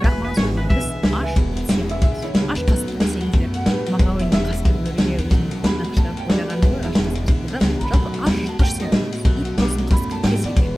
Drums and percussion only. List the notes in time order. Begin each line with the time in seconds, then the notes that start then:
0.04 kick, open hi-hat
0.37 snare, open hi-hat
0.70 kick, open hi-hat
1.03 snare, open hi-hat
1.36 kick, ride
1.57 ride
1.69 snare, ride
1.89 ride
2.02 kick, ride
2.22 ride
2.35 snare, ride
2.55 ride
2.67 kick, ride
2.88 ride
3.00 snare, ride
3.21 ride
3.33 kick, ride
3.54 ride
3.66 snare, ride
3.86 ride
3.99 kick, ride
4.19 ride
4.32 snare, ride
4.53 ride
4.65 kick, ride
4.85 ride
4.98 snare, ride
5.18 ride
5.31 kick, ride
5.51 ride
5.64 snare, ride
5.84 ride
5.97 kick, ride
6.17 ride
6.30 snare, ride
6.50 ride
6.62 kick, ride
6.83 ride
6.95 snare, ride
7.15 ride
7.28 kick, ride
7.48 ride
7.61 snare, ride
7.81 ride
7.93 kick, ride
8.14 ride
8.26 snare, ride
8.47 ride
8.59 kick, ride
8.80 ride
8.92 snare, ride
9.13 ride
9.25 kick, ride
9.45 ride
9.58 snare, ride
9.78 ride
9.91 kick, ride
10.11 ride
10.24 snare, ride
10.44 ride
10.56 kick, ride